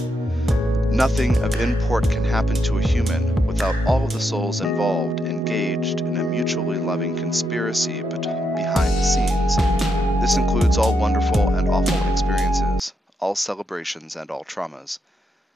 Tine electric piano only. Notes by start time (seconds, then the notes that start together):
0.48 A2 A3 G#4 B4 C#5
1.30 A2 A3 G#4 B4 C#5
2.03 A2 A3 G#4 B4 C#5
4.62 E3 B3 F#4 G#4 D#5
5.44 E3 B3 F#4 G#4 D#5
6.17 E3 B3 F#4 G#4 D#5
8.04 C#5 E5
8.25 D#5 F#5
8.55 E5 G#5
8.75 F#3 C#4 G#4 A#4 F#5
9.57 F#3 C#4 G#4 A#4 F5
10.31 F#3 C#4 G#4 A#4 D#5
11.35 F#3 C#4 G#4 A#4 F#5